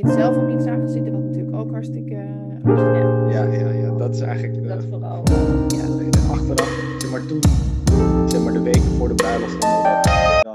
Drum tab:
HH |------|------|xxxxxx|xxxxxx|
SD |------|------|---r--|---r--|
BD |------|------|o-o--o|o-o--o|